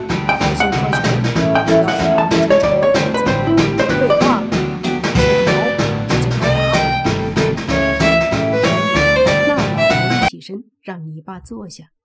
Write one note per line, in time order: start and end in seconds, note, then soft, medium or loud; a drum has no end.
0.09 0.34 D2 medium
0.09 0.30 D3 medium
0.09 0.30 G3 medium
0.09 0.30 C4 medium
0.09 0.30 D4 medium
0.09 0.30 G4 medium
0.09 brush sweep medium
0.09 kick soft
0.09 snare soft
0.29 0.58 G5 loud
0.40 0.68 D2 medium
0.40 0.52 D3 medium
0.40 0.52 G3 medium
0.40 0.52 C4 medium
0.40 0.52 D4 medium
0.40 0.52 G4 medium
0.40 kick soft
0.40 snare medium
0.40 hi-hat pedal medium
0.60 0.90 F#5 loud
0.72 0.99 C2 medium
0.72 0.93 D3 medium
0.72 0.94 G3 medium
0.72 0.94 C4 medium
0.72 0.94 D4 medium
0.72 0.94 G4 medium
0.72 brush sweep medium
0.72 kick soft
0.72 snare soft
0.93 1.04 G5 loud
1.03 1.31 B1 medium
1.03 1.15 D3 medium
1.03 1.16 G3 medium
1.03 1.16 C4 medium
1.03 1.16 D4 medium
1.03 1.16 G4 medium
1.03 kick soft
1.03 snare medium
1.03 hi-hat pedal medium
1.24 snare soft
1.35 1.86 A1 medium
1.35 1.56 E3 medium
1.35 1.56 G3 medium
1.35 1.56 C#4 medium
1.35 1.57 E4 medium
1.35 1.57 A4 medium
1.35 brush sweep medium
1.35 kick soft
1.35 snare soft
1.55 1.85 G5 loud
1.66 1.78 E3 medium
1.66 1.78 G3 medium
1.66 1.79 C#4 medium
1.66 1.79 E4 medium
1.66 1.79 A4 medium
1.66 kick soft
1.66 snare medium
1.66 hi-hat pedal medium
1.87 2.17 F#5 loud
1.87 snare soft
1.98 2.49 E2 medium
1.98 2.19 E3 medium
1.98 2.20 G3 medium
1.98 2.20 C#4 medium
1.98 2.20 E4 medium
1.98 2.20 A4 medium
1.98 brush sweep soft
1.98 kick soft
1.98 snare medium
2.18 2.25 A5 loud
2.30 2.42 E3 medium
2.30 2.42 G3 medium
2.30 2.42 C#4 medium
2.30 2.42 E4 medium
2.30 2.42 A4 medium
2.30 kick soft
2.30 snare medium
2.30 hi-hat pedal medium
2.50 2.62 C#5 loud
2.50 snare soft
2.62 3.13 D2 medium
2.62 2.83 D3 medium
2.62 2.83 G3 medium
2.62 2.83 C4 medium
2.62 2.83 D4 medium
2.62 2.83 G4 medium
2.62 2.82 D5 loud
2.62 brush sweep medium
2.62 kick soft
2.62 snare soft
2.83 2.94 C#5 loud
2.94 3.05 D3 medium
2.94 3.05 G3 medium
2.94 3.05 C4 medium
2.94 3.06 D4 medium
2.94 3.06 G4 medium
2.94 3.14 C5 medium
2.94 kick soft
2.94 snare medium
2.94 hi-hat pedal medium
3.14 3.25 B4 loud
3.25 3.76 A1 medium
3.25 3.46 D3 medium
3.25 3.46 G3 medium
3.25 3.47 C4 medium
3.25 3.47 D4 medium
3.25 3.47 G4 medium
3.25 3.46 C5 medium
3.25 brush sweep soft
3.25 kick soft
3.25 snare soft
3.47 3.60 E4 medium
3.57 3.68 D3 medium
3.57 3.69 G3 medium
3.57 3.69 C4 medium
3.57 3.69 D4 medium
3.57 3.69 G4 medium
3.57 3.78 G4 medium
3.57 kick soft
3.57 snare medium
3.57 hi-hat pedal medium
3.77 3.90 C5 loud
3.77 snare soft
3.88 4.39 G1 medium
3.88 4.09 D3 medium
3.88 4.09 F#3 medium
3.88 4.10 B3 medium
3.88 4.10 D4 medium
3.88 4.10 G4 medium
3.88 4.09 B4 loud
3.88 brush sweep medium
3.88 kick soft
3.88 snare soft
4.10 4.16 D5 loud
4.19 4.31 D3 medium
4.19 4.32 F#3 medium
4.19 4.32 B3 medium
4.19 4.32 D4 medium
4.19 4.32 G4 medium
4.19 kick soft
4.19 snare medium
4.19 hi-hat pedal medium
4.52 5.02 D2 medium
4.52 4.73 D3 medium
4.52 4.73 F#3 medium
4.52 4.73 B3 medium
4.52 4.73 D4 medium
4.52 4.73 G4 medium
4.52 brush sweep medium
4.52 kick soft
4.52 snare medium
4.83 4.95 D3 medium
4.83 4.95 F#3 medium
4.83 4.95 B3 medium
4.83 4.95 D4 medium
4.83 4.96 G4 medium
4.83 hi-hat pedal medium
5.03 snare medium
5.14 5.66 G1 medium
5.14 5.36 D3 medium
5.14 5.36 F#3 medium
5.14 5.36 B3 medium
5.14 5.36 D4 medium
5.14 5.36 G4 medium
5.14 5.49 B4 medium
5.14 brush sweep medium
5.14 kick medium
5.14 snare soft
5.14 crash medium
5.46 5.58 D3 medium
5.46 5.58 F#3 medium
5.46 5.58 B3 medium
5.46 5.58 D4 medium
5.46 5.58 G4 medium
5.46 5.67 D5 medium
5.46 kick soft
5.46 snare medium
5.46 hi-hat pedal medium
5.78 6.05 A1 medium
5.78 5.99 D3 medium
5.78 6.00 F#3 medium
5.78 6.00 B3 medium
5.78 6.00 D4 medium
5.78 6.00 G4 medium
5.78 brush sweep soft
5.78 kick soft
5.78 snare medium
6.09 6.37 B1 medium
6.09 6.21 D3 medium
6.09 6.21 F#3 medium
6.09 6.21 B3 medium
6.09 6.21 D4 medium
6.09 6.22 G4 medium
6.09 kick soft
6.09 snare medium
6.09 hi-hat pedal medium
6.30 snare soft
6.40 6.92 C2 loud
6.40 6.62 C3 medium
6.40 6.62 D#3 medium
6.40 6.62 G3 medium
6.40 6.62 C4 medium
6.40 6.63 G4 medium
6.40 6.63 A4 medium
6.40 6.76 D#5 medium
6.40 brush sweep medium
6.40 kick soft
6.40 snare soft
6.72 6.84 C3 medium
6.72 6.85 D#3 medium
6.72 6.85 G3 medium
6.72 6.85 C4 medium
6.72 6.85 G4 medium
6.72 6.85 A4 medium
6.72 6.94 G5 medium
6.72 kick soft
6.72 snare medium
6.72 hi-hat pedal medium
7.04 7.56 G1 medium
7.04 7.26 C3 medium
7.04 7.26 D#3 medium
7.04 7.26 G3 medium
7.04 7.26 C4 medium
7.04 7.26 G4 medium
7.04 7.26 A4 medium
7.04 brush sweep soft
7.04 kick soft
7.04 snare soft
7.36 7.48 C3 medium
7.36 7.48 D#3 medium
7.36 7.48 G3 medium
7.36 7.48 C4 medium
7.36 7.48 G4 medium
7.36 7.48 A4 medium
7.36 kick soft
7.36 snare medium
7.36 hi-hat pedal medium
7.57 snare soft
7.67 8.19 C#2 medium
7.67 7.89 C#3 medium
7.67 7.89 E3 medium
7.67 7.89 A3 medium
7.67 7.89 C#4 medium
7.67 7.89 G4 medium
7.67 7.98 C#5 medium
7.67 brush sweep medium
7.67 kick soft
7.67 snare medium
7.99 8.11 C#3 medium
7.99 8.11 E3 medium
7.99 8.11 A3 medium
7.99 8.11 C#4 medium
7.99 8.11 G4 medium
7.99 8.13 E5 loud
7.99 kick soft
7.99 snare medium
7.99 hi-hat pedal medium
8.20 snare soft
8.31 8.82 A2 medium
8.31 8.52 C#3 medium
8.31 8.52 E3 medium
8.31 8.52 A3 medium
8.31 8.52 C#4 medium
8.31 8.52 G4 medium
8.31 brush sweep soft
8.31 kick soft
8.31 snare soft
8.53 8.66 B4 medium
8.62 8.74 C#3 medium
8.62 8.74 E3 medium
8.62 8.74 A3 medium
8.62 8.74 C#4 medium
8.62 8.74 G4 medium
8.62 8.97 C#5 medium
8.62 kick soft
8.62 snare medium
8.62 hi-hat pedal medium
8.94 9.20 D2 medium
8.94 9.15 D3 medium
8.94 9.15 G3 medium
8.94 9.15 C4 medium
8.94 9.16 D4 medium
8.94 9.16 G4 medium
8.94 9.17 D5 loud
8.94 brush sweep medium
8.94 kick soft
8.94 snare soft
9.16 9.29 C5 medium
9.25 9.53 G1 medium
9.25 9.37 D3 medium
9.25 9.37 G3 medium
9.25 9.37 C4 medium
9.25 9.37 D4 medium
9.25 9.38 G4 medium
9.25 9.47 D5 medium
9.25 kick soft
9.25 snare medium
9.25 hi-hat pedal medium
9.56 9.84 A1 medium
9.56 9.78 D3 medium
9.56 9.78 G3 medium
9.56 9.78 C4 medium
9.56 9.78 D4 medium
9.56 9.79 G4 medium
9.56 brush sweep medium
9.56 kick soft
9.56 snare soft
9.78 9.92 E5 medium
9.89 10.16 B1 medium
9.89 10.01 D3 medium
9.89 10.01 G3 medium
9.89 10.01 C4 medium
9.89 10.01 D4 medium
9.89 10.01 G4 medium
9.89 10.24 F#5 loud
9.89 kick soft
9.89 snare medium
9.89 hi-hat pedal medium
10.10 snare soft
10.20 10.28 C2 medium
10.20 10.28 C3 medium
10.20 10.28 G3 medium
10.20 10.28 C4 medium
10.20 10.28 D#4 medium
10.20 10.28 G4 medium
10.20 10.28 G5 loud
10.20 brush sweep soft
10.20 kick soft
10.20 snare soft